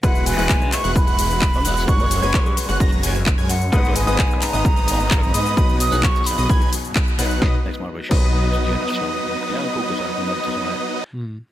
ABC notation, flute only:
X:1
M:4/4
L:1/8
Q:1/4=130
K:B
V:1 name="Flute"
f g2 c' b4 | c'4 z3 f- | f g2 a4 b- | b d' c' b2 z3 |
z8 | z8 |]